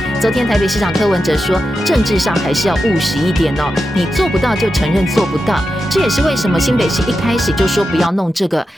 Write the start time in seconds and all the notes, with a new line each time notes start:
Already playing: F#2 F#3 D#4 A#6
0.04 C#2 G#4 C#5
0.14 C#3 D#4, closed hi-hat
0.24 B4
0.33 C#2 F#4 G#4, closed hi-hat
0.44 G#4
0.52 F#1 F#2 G#4 A#4 G#6, kick, closed hi-hat
0.64 G#4
0.74 D#4, kick, snare, closed hi-hat
0.85 F#1 A#4
0.94 G#4 C#5, snare, closed hi-hat
1.04 A#4
1.13 C#2 F#3 G#4 F#6, closed hi-hat
1.17 D#4
1.25 F#4
1.33 G#4 F6, kick, snare, closed hi-hat
1.44 C#2 C#5
1.55 C#3 D#4, kick, closed hi-hat
1.64 B4
1.74 G#2 G#4, snare, closed hi-hat
1.93 C#2 C#3 F#3 B4, kick, closed hi-hat
1.97 B3 C#4 F#4
2.03 A#4
2.15 C#4, kick, closed hi-hat
2.24 C#2 B4
2.34 F#4 C#5 F#6, snare, closed hi-hat
2.45 B4
2.55 G#1 F#3 C#4 A#4, closed hi-hat
2.65 G#4
2.75 F#4 A#6, kick, snare, closed hi-hat
2.85 G#1 C#5
2.96 G#2 C#4, snare, closed hi-hat
3.05 B4
3.15 G#1 F#4 G#4, snare, closed hi-hat
3.35 C#2 C#3 F#4 B4, kick, closed hi-hat
3.45 A#4
3.56 C#4, kick, closed hi-hat
3.66 C#2 B4
3.74 F#4 C#5 G#6, snare, closed hi-hat
3.85 B4
3.95 G#1 F#3 C#4 A#4, snare, closed hi-hat
4.05 G#4
4.15 F#4 C#7, kick, closed hi-hat
4.25 G#1 C#5
4.36 G#2 C#4, kick, closed hi-hat
4.46 B4
4.56 G#1 F#4 G#4, closed hi-hat
4.75 C#2 C#3 F#4 B4, kick, closed hi-hat
4.86 A#4
4.96 C#4, kick, closed hi-hat
5.06 C#2 B4
5.16 F#4 C#5 C#6, snare, closed hi-hat
5.26 B4
5.36 G#1 F#3 C#4 A#4, closed hi-hat
5.47 G#4
5.57 F#4 F#6, kick, closed hi-hat
5.67 G#1 C#5
5.78 G#2 C#4, snare, closed hi-hat
5.88 B4
5.97 G#1 F#4 G#4 F6, closed hi-hat
6.17 C#2 C#3 F#4 B4 F#6, kick, closed hi-hat
6.27 A#4
6.38 C#4, high tom
6.47 C#2 B4
6.58 F#4 C#5, kick
6.68 B4, mid tom
6.77 G#1 F#3 C#4 A#4, snare
6.88 G#4
6.99 F#4, kick, snare
7.08 G#1 C#5, snare
7.19 G#2 C#4, mid tom
7.29 B4
7.38 G#1 F#4 G#4 G#6, floor tom
7.49 kick
7.58 C#2 C#3 F3 B3 F4 G#4 F5 F6, kick, crash
7.79 G#4 D#5, closed hi-hat
7.89 F2 F5
7.98 B3 C#5 F6, snare, closed hi-hat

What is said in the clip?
昨天台北市长柯文哲说，政治上还是要务实一点哦，你做不到就承认做不到。这也是为什么新北市一开始就说不要弄这个。